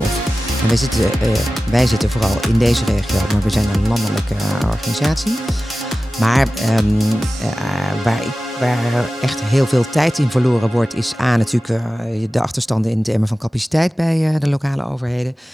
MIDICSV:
0, 0, Header, 1, 8, 480
1, 0, Start_track
1, 0, Key_signature, -5, "major"
1, 0, Tempo, 434783
1, 295, Time_signature, 4, 2, 24, 8
1, 15349, End_track
2, 0, Start_track
2, 0, Title_t, "Supersaw synth"
2, 0, Program_c, 0, 81
2, 0, Note_on_c, 0, 58, 79
2, 0, Note_on_c, 0, 65, 73
2, 0, Note_on_c, 0, 68, 70
2, 0, Note_on_c, 0, 73, 85
2, 251, Note_off_c, 0, 58, 0
2, 251, Note_off_c, 0, 65, 0
2, 251, Note_off_c, 0, 68, 0
2, 251, Note_off_c, 0, 73, 0
2, 295, Note_on_c, 0, 61, 76
2, 295, Note_on_c, 0, 72, 70
2, 296, Note_on_c, 0, 68, 70
2, 296, Note_on_c, 0, 77, 84
2, 7931, Note_off_c, 0, 61, 0
2, 7931, Note_off_c, 0, 68, 0
2, 7931, Note_off_c, 0, 72, 0
2, 7931, Note_off_c, 0, 77, 0
2, 7975, Note_on_c, 0, 61, 75
2, 7975, Note_on_c, 0, 72, 67
2, 7975, Note_on_c, 0, 77, 82
2, 7976, Note_on_c, 0, 68, 70
2, 12654, Note_off_c, 0, 61, 0
2, 12654, Note_off_c, 0, 68, 0
2, 12654, Note_off_c, 0, 72, 0
2, 12654, Note_off_c, 0, 77, 0
2, 15349, End_track
3, 0, Start_track
3, 0, Title_t, "Digital synth lead"
3, 0, Program_c, 1, 84
3, 55, Note_on_c, 1, 65, 63
3, 162, Note_off_c, 1, 65, 0
3, 175, Note_on_c, 1, 65, 64
3, 282, Note_off_c, 1, 65, 0
3, 15349, End_track
4, 0, Start_track
4, 0, Title_t, "Supersaw synth"
4, 0, Program_c, 2, 81
4, 53, Note_on_c, 2, 65, 65
4, 161, Note_off_c, 2, 65, 0
4, 173, Note_on_c, 2, 65, 66
4, 281, Note_off_c, 2, 65, 0
4, 15349, End_track
5, 0, Start_track
5, 0, Title_t, "Synth pluck"
5, 0, Program_c, 3, 84
5, 54, Note_on_c, 3, 58, 77
5, 113, Note_off_c, 3, 58, 0
5, 174, Note_on_c, 3, 61, 76
5, 233, Note_off_c, 3, 61, 0
5, 294, Note_on_c, 3, 60, 85
5, 330, Note_off_c, 3, 60, 0
5, 534, Note_on_c, 3, 60, 79
5, 570, Note_off_c, 3, 60, 0
5, 654, Note_on_c, 3, 60, 77
5, 690, Note_off_c, 3, 60, 0
5, 895, Note_on_c, 3, 60, 77
5, 930, Note_off_c, 3, 60, 0
5, 1014, Note_on_c, 3, 60, 76
5, 1050, Note_off_c, 3, 60, 0
5, 1254, Note_on_c, 3, 60, 83
5, 1290, Note_off_c, 3, 60, 0
5, 1375, Note_on_c, 3, 60, 77
5, 1410, Note_off_c, 3, 60, 0
5, 1614, Note_on_c, 3, 60, 73
5, 1650, Note_off_c, 3, 60, 0
5, 1735, Note_on_c, 3, 60, 80
5, 1770, Note_off_c, 3, 60, 0
5, 1975, Note_on_c, 3, 60, 77
5, 2010, Note_off_c, 3, 60, 0
5, 2094, Note_on_c, 3, 60, 74
5, 2130, Note_off_c, 3, 60, 0
5, 2335, Note_on_c, 3, 60, 75
5, 2370, Note_off_c, 3, 60, 0
5, 2455, Note_on_c, 3, 60, 78
5, 2490, Note_off_c, 3, 60, 0
5, 2695, Note_on_c, 3, 60, 84
5, 2730, Note_off_c, 3, 60, 0
5, 2815, Note_on_c, 3, 60, 77
5, 2850, Note_off_c, 3, 60, 0
5, 3055, Note_on_c, 3, 60, 74
5, 3090, Note_off_c, 3, 60, 0
5, 3175, Note_on_c, 3, 60, 83
5, 3210, Note_off_c, 3, 60, 0
5, 3415, Note_on_c, 3, 60, 77
5, 3450, Note_off_c, 3, 60, 0
5, 3535, Note_on_c, 3, 60, 75
5, 3570, Note_off_c, 3, 60, 0
5, 3775, Note_on_c, 3, 60, 79
5, 3810, Note_off_c, 3, 60, 0
5, 3895, Note_on_c, 3, 60, 78
5, 3930, Note_off_c, 3, 60, 0
5, 4136, Note_on_c, 3, 60, 81
5, 4170, Note_off_c, 3, 60, 0
5, 4255, Note_on_c, 3, 60, 76
5, 4290, Note_off_c, 3, 60, 0
5, 4495, Note_on_c, 3, 60, 75
5, 4530, Note_off_c, 3, 60, 0
5, 4855, Note_on_c, 3, 60, 78
5, 4890, Note_off_c, 3, 60, 0
5, 4975, Note_on_c, 3, 60, 76
5, 5010, Note_off_c, 3, 60, 0
5, 5215, Note_on_c, 3, 60, 76
5, 5250, Note_off_c, 3, 60, 0
5, 5335, Note_on_c, 3, 60, 76
5, 5370, Note_off_c, 3, 60, 0
5, 5574, Note_on_c, 3, 60, 79
5, 5610, Note_off_c, 3, 60, 0
5, 5694, Note_on_c, 3, 60, 78
5, 5730, Note_off_c, 3, 60, 0
5, 5934, Note_on_c, 3, 60, 73
5, 5970, Note_off_c, 3, 60, 0
5, 6054, Note_on_c, 3, 60, 83
5, 6089, Note_off_c, 3, 60, 0
5, 6295, Note_on_c, 3, 60, 76
5, 6330, Note_off_c, 3, 60, 0
5, 6415, Note_on_c, 3, 60, 74
5, 6450, Note_off_c, 3, 60, 0
5, 6654, Note_on_c, 3, 60, 76
5, 6690, Note_off_c, 3, 60, 0
5, 6775, Note_on_c, 3, 60, 75
5, 6810, Note_off_c, 3, 60, 0
5, 7015, Note_on_c, 3, 60, 83
5, 7050, Note_off_c, 3, 60, 0
5, 7135, Note_on_c, 3, 60, 75
5, 7170, Note_off_c, 3, 60, 0
5, 7374, Note_on_c, 3, 60, 72
5, 7410, Note_off_c, 3, 60, 0
5, 7495, Note_on_c, 3, 60, 78
5, 7530, Note_off_c, 3, 60, 0
5, 7735, Note_on_c, 3, 60, 75
5, 7770, Note_off_c, 3, 60, 0
5, 7855, Note_on_c, 3, 60, 74
5, 7890, Note_off_c, 3, 60, 0
5, 7974, Note_on_c, 3, 60, 92
5, 8198, Note_off_c, 3, 60, 0
5, 15349, End_track
6, 0, Start_track
6, 0, Title_t, "Analog synth bass"
6, 0, Program_c, 4, 38
6, 56, Note_on_c, 4, 32, 85
6, 218, Note_off_c, 4, 32, 0
6, 536, Note_on_c, 4, 37, 100
6, 698, Note_off_c, 4, 37, 0
6, 1016, Note_on_c, 4, 37, 96
6, 1178, Note_off_c, 4, 37, 0
6, 1496, Note_on_c, 4, 37, 89
6, 1658, Note_off_c, 4, 37, 0
6, 1976, Note_on_c, 4, 37, 94
6, 2138, Note_off_c, 4, 37, 0
6, 2456, Note_on_c, 4, 37, 99
6, 2618, Note_off_c, 4, 37, 0
6, 2936, Note_on_c, 4, 37, 93
6, 3098, Note_off_c, 4, 37, 0
6, 3415, Note_on_c, 4, 37, 87
6, 3578, Note_off_c, 4, 37, 0
6, 3896, Note_on_c, 4, 37, 91
6, 4058, Note_off_c, 4, 37, 0
6, 15349, End_track
7, 0, Start_track
7, 0, Title_t, "Downlifter"
7, 0, Program_c, 5, 103
7, 296, Note_on_c, 5, 60, 72
7, 4135, Note_off_c, 5, 60, 0
7, 15349, End_track
8, 0, Start_track
8, 0, Title_t, "Drums"
8, 55, Note_on_c, 9, 46, 105
8, 165, Note_off_c, 9, 46, 0
8, 175, Note_on_c, 9, 42, 56
8, 285, Note_off_c, 9, 42, 0
8, 295, Note_on_c, 9, 36, 117
8, 295, Note_on_c, 9, 42, 83
8, 405, Note_off_c, 9, 36, 0
8, 405, Note_off_c, 9, 42, 0
8, 415, Note_on_c, 9, 42, 54
8, 525, Note_off_c, 9, 42, 0
8, 535, Note_on_c, 9, 46, 107
8, 645, Note_off_c, 9, 46, 0
8, 655, Note_on_c, 9, 42, 54
8, 765, Note_off_c, 9, 42, 0
8, 775, Note_on_c, 9, 36, 118
8, 775, Note_on_c, 9, 39, 123
8, 775, Note_on_c, 9, 42, 82
8, 885, Note_off_c, 9, 39, 0
8, 885, Note_off_c, 9, 42, 0
8, 886, Note_off_c, 9, 36, 0
8, 895, Note_on_c, 9, 42, 52
8, 1005, Note_off_c, 9, 42, 0
8, 1015, Note_on_c, 9, 46, 102
8, 1125, Note_off_c, 9, 46, 0
8, 1135, Note_on_c, 9, 42, 55
8, 1245, Note_off_c, 9, 42, 0
8, 1255, Note_on_c, 9, 36, 119
8, 1255, Note_on_c, 9, 42, 81
8, 1365, Note_off_c, 9, 42, 0
8, 1366, Note_off_c, 9, 36, 0
8, 1375, Note_on_c, 9, 42, 54
8, 1485, Note_off_c, 9, 42, 0
8, 1495, Note_on_c, 9, 46, 105
8, 1605, Note_off_c, 9, 46, 0
8, 1615, Note_on_c, 9, 42, 53
8, 1725, Note_off_c, 9, 42, 0
8, 1735, Note_on_c, 9, 36, 115
8, 1735, Note_on_c, 9, 39, 121
8, 1735, Note_on_c, 9, 42, 85
8, 1845, Note_off_c, 9, 39, 0
8, 1845, Note_off_c, 9, 42, 0
8, 1846, Note_off_c, 9, 36, 0
8, 1855, Note_on_c, 9, 42, 54
8, 1965, Note_off_c, 9, 42, 0
8, 1975, Note_on_c, 9, 46, 106
8, 2085, Note_off_c, 9, 46, 0
8, 2095, Note_on_c, 9, 42, 52
8, 2205, Note_off_c, 9, 42, 0
8, 2215, Note_on_c, 9, 36, 118
8, 2215, Note_on_c, 9, 42, 81
8, 2325, Note_off_c, 9, 42, 0
8, 2326, Note_off_c, 9, 36, 0
8, 2335, Note_on_c, 9, 42, 52
8, 2445, Note_off_c, 9, 42, 0
8, 2455, Note_on_c, 9, 46, 109
8, 2565, Note_off_c, 9, 46, 0
8, 2575, Note_on_c, 9, 42, 53
8, 2685, Note_off_c, 9, 42, 0
8, 2695, Note_on_c, 9, 36, 124
8, 2695, Note_on_c, 9, 39, 123
8, 2695, Note_on_c, 9, 42, 78
8, 2805, Note_off_c, 9, 39, 0
8, 2805, Note_off_c, 9, 42, 0
8, 2806, Note_off_c, 9, 36, 0
8, 2815, Note_on_c, 9, 42, 49
8, 2925, Note_off_c, 9, 42, 0
8, 2935, Note_on_c, 9, 46, 104
8, 3045, Note_off_c, 9, 46, 0
8, 3055, Note_on_c, 9, 42, 52
8, 3165, Note_off_c, 9, 42, 0
8, 3175, Note_on_c, 9, 36, 126
8, 3175, Note_on_c, 9, 42, 77
8, 3285, Note_off_c, 9, 42, 0
8, 3286, Note_off_c, 9, 36, 0
8, 3295, Note_on_c, 9, 42, 52
8, 3406, Note_off_c, 9, 42, 0
8, 3415, Note_on_c, 9, 46, 106
8, 3526, Note_off_c, 9, 46, 0
8, 3535, Note_on_c, 9, 42, 51
8, 3645, Note_off_c, 9, 42, 0
8, 3655, Note_on_c, 9, 36, 116
8, 3655, Note_on_c, 9, 39, 121
8, 3655, Note_on_c, 9, 42, 79
8, 3766, Note_off_c, 9, 36, 0
8, 3766, Note_off_c, 9, 39, 0
8, 3766, Note_off_c, 9, 42, 0
8, 3775, Note_on_c, 9, 42, 52
8, 3885, Note_off_c, 9, 42, 0
8, 3895, Note_on_c, 9, 46, 111
8, 4006, Note_off_c, 9, 46, 0
8, 4015, Note_on_c, 9, 42, 51
8, 4126, Note_off_c, 9, 42, 0
8, 4135, Note_on_c, 9, 36, 120
8, 4135, Note_on_c, 9, 42, 75
8, 4246, Note_off_c, 9, 36, 0
8, 4246, Note_off_c, 9, 42, 0
8, 4255, Note_on_c, 9, 42, 48
8, 4366, Note_off_c, 9, 42, 0
8, 4376, Note_on_c, 9, 46, 109
8, 4486, Note_off_c, 9, 46, 0
8, 4496, Note_on_c, 9, 42, 51
8, 4606, Note_off_c, 9, 42, 0
8, 4615, Note_on_c, 9, 36, 124
8, 4616, Note_on_c, 9, 39, 117
8, 4616, Note_on_c, 9, 42, 75
8, 4726, Note_off_c, 9, 36, 0
8, 4726, Note_off_c, 9, 39, 0
8, 4726, Note_off_c, 9, 42, 0
8, 4736, Note_on_c, 9, 42, 49
8, 4846, Note_off_c, 9, 42, 0
8, 4856, Note_on_c, 9, 46, 105
8, 4966, Note_off_c, 9, 46, 0
8, 4976, Note_on_c, 9, 42, 50
8, 5086, Note_off_c, 9, 42, 0
8, 5095, Note_on_c, 9, 36, 122
8, 5096, Note_on_c, 9, 42, 76
8, 5206, Note_off_c, 9, 36, 0
8, 5206, Note_off_c, 9, 42, 0
8, 5215, Note_on_c, 9, 42, 50
8, 5326, Note_off_c, 9, 42, 0
8, 5335, Note_on_c, 9, 46, 108
8, 5446, Note_off_c, 9, 46, 0
8, 5456, Note_on_c, 9, 42, 49
8, 5566, Note_off_c, 9, 42, 0
8, 5575, Note_on_c, 9, 36, 120
8, 5576, Note_on_c, 9, 39, 119
8, 5576, Note_on_c, 9, 42, 77
8, 5686, Note_off_c, 9, 36, 0
8, 5686, Note_off_c, 9, 39, 0
8, 5686, Note_off_c, 9, 42, 0
8, 5695, Note_on_c, 9, 42, 50
8, 5806, Note_off_c, 9, 42, 0
8, 5815, Note_on_c, 9, 46, 107
8, 5926, Note_off_c, 9, 46, 0
8, 5935, Note_on_c, 9, 42, 49
8, 6046, Note_off_c, 9, 42, 0
8, 6055, Note_on_c, 9, 36, 121
8, 6055, Note_on_c, 9, 42, 72
8, 6165, Note_off_c, 9, 42, 0
8, 6166, Note_off_c, 9, 36, 0
8, 6175, Note_on_c, 9, 42, 48
8, 6285, Note_off_c, 9, 42, 0
8, 6295, Note_on_c, 9, 46, 106
8, 6405, Note_off_c, 9, 46, 0
8, 6415, Note_on_c, 9, 42, 49
8, 6526, Note_off_c, 9, 42, 0
8, 6535, Note_on_c, 9, 36, 123
8, 6535, Note_on_c, 9, 39, 110
8, 6535, Note_on_c, 9, 42, 73
8, 6646, Note_off_c, 9, 36, 0
8, 6646, Note_off_c, 9, 39, 0
8, 6646, Note_off_c, 9, 42, 0
8, 6655, Note_on_c, 9, 42, 47
8, 6766, Note_off_c, 9, 42, 0
8, 6776, Note_on_c, 9, 46, 101
8, 6886, Note_off_c, 9, 46, 0
8, 6896, Note_on_c, 9, 42, 47
8, 7006, Note_off_c, 9, 42, 0
8, 7015, Note_on_c, 9, 36, 117
8, 7015, Note_on_c, 9, 42, 74
8, 7126, Note_off_c, 9, 36, 0
8, 7126, Note_off_c, 9, 42, 0
8, 7135, Note_on_c, 9, 42, 48
8, 7246, Note_off_c, 9, 42, 0
8, 7255, Note_on_c, 9, 46, 106
8, 7365, Note_off_c, 9, 46, 0
8, 7375, Note_on_c, 9, 42, 47
8, 7486, Note_off_c, 9, 42, 0
8, 7495, Note_on_c, 9, 36, 119
8, 7495, Note_on_c, 9, 39, 114
8, 7495, Note_on_c, 9, 42, 71
8, 7605, Note_off_c, 9, 36, 0
8, 7606, Note_off_c, 9, 39, 0
8, 7606, Note_off_c, 9, 42, 0
8, 7615, Note_on_c, 9, 42, 49
8, 7725, Note_off_c, 9, 42, 0
8, 7735, Note_on_c, 9, 46, 105
8, 7845, Note_off_c, 9, 46, 0
8, 7855, Note_on_c, 9, 42, 48
8, 7965, Note_off_c, 9, 42, 0
8, 7975, Note_on_c, 9, 36, 98
8, 7975, Note_on_c, 9, 49, 83
8, 8085, Note_off_c, 9, 36, 0
8, 8085, Note_off_c, 9, 49, 0
8, 15349, End_track
0, 0, End_of_file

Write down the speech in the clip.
Of, en wij zitten, uh, wij zitten vooral in deze regio, maar we zijn een landelijke organisatie. Maar um, uh, waar ik waar echt heel veel tijd in verloren wordt, is A natuurlijk uh, de achterstanden in het emmer van capaciteit bij uh, de lokale overheden.